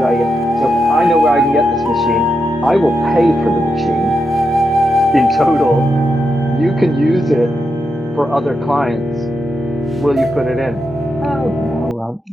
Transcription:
Already playing: harmonium D#2 A#2, xiao G5
0.43 xiao G#5
1.86 xiao A#5 B5
2.79 xiao G#5
3.51 xiao G5
5.71 singing bowl C#3
10.16 xiao E5

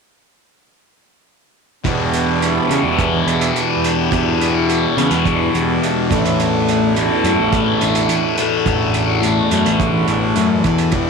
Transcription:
1.84 distorted electric guitar E2 B2 E3, picked electric bass E2, tanpura B2, harmonium B3 D4 E4 G4, kick, closed hi-hat
2.13 closed hi-hat
2.42 closed hi-hat
2.49 tanpura E3
2.69 distorted electric guitar E2 B2 E3, picked electric bass C#3, closed hi-hat
2.83 picked electric bass E2
2.99 kick, closed hi-hat
3.12 tanpura E3
3.27 picked electric bass E2, closed hi-hat
3.41 closed hi-hat
3.56 closed hi-hat
3.74 tanpura E2
3.84 closed hi-hat
4.11 distorted electric guitar E2 B2 E3, picked electric bass E2, kick, closed hi-hat
4.36 tanpura B2
4.41 closed hi-hat
4.69 closed hi-hat
4.97 distorted electric guitar E2 B2 E3, picked electric bass C#3, tanpura E3, closed hi-hat
5.11 picked electric bass E2, closed hi-hat
5.26 kick, closed hi-hat
5.54 picked electric bass E2, tanpura E3, closed hi-hat
5.83 closed hi-hat
6.10 picked electric bass A1, distorted electric guitar A2 E3 A3, harmonium A3 A4, kick, closed hi-hat
6.20 tanpura E2
6.25 closed hi-hat
6.40 closed hi-hat
6.69 closed hi-hat
6.84 tanpura B2
6.95 distorted electric guitar A2 E3 A3, closed hi-hat
7.24 picked electric bass F#2, closed hi-hat
7.39 picked electric bass A1
7.45 tanpura E3
7.53 kick, closed hi-hat
7.81 picked electric bass A1, closed hi-hat
7.95 closed hi-hat
8.07 tanpura E3, closed hi-hat
8.36 distorted electric guitar A2 E3 A3, harmonium F#4, closed hi-hat
8.66 picked electric bass A1, tanpura E2, kick, closed hi-hat
8.94 closed hi-hat
9.22 distorted electric guitar A2 E3 A3, closed hi-hat
9.30 tanpura B2
9.51 picked electric bass F#2, closed hi-hat
9.66 picked electric bass A1, closed hi-hat
9.80 kick, closed hi-hat
9.91 tanpura E3
10.08 picked electric bass A1, closed hi-hat
10.36 picked electric bass F#2, closed hi-hat
10.55 tanpura E3
10.64 picked electric bass E2, kick, closed hi-hat
10.78 closed hi-hat
10.92 picked electric bass E1, distorted electric guitar E2 B2, harmonium B3 D4 E4 G4, kick, closed hi-hat
10.96 distorted electric guitar E3

